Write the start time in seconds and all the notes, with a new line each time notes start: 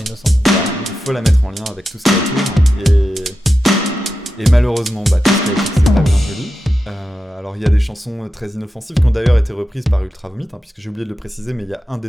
0.06 closed hi-hat
0.26 kick, open hi-hat
0.46 snare, closed hi-hat
0.66 closed hi-hat
0.86 closed hi-hat
1.06 closed hi-hat
1.26 kick, closed hi-hat
1.57 closed hi-hat
1.66 closed hi-hat
1.86 open hi-hat
2.06 snare, closed hi-hat
2.26 closed hi-hat
2.37 snare
2.46 closed hi-hat
2.57 kick
2.66 closed hi-hat
2.86 kick, closed hi-hat
3.17 closed hi-hat
3.26 closed hi-hat
3.46 kick, open hi-hat
3.66 snare, closed hi-hat
3.86 closed hi-hat
4.06 closed hi-hat
4.26 closed hi-hat
4.46 kick, closed hi-hat
4.77 closed hi-hat
4.86 closed hi-hat
5.06 kick, open hi-hat
5.26 snare, closed hi-hat
5.46 closed hi-hat
5.57 snare
5.66 closed hi-hat
5.77 kick
5.86 kick, closed hi-hat, high tom
5.97 mid tom
6.06 kick, crash
6.66 kick
7.66 kick
8.97 kick
9.26 kick
9.86 kick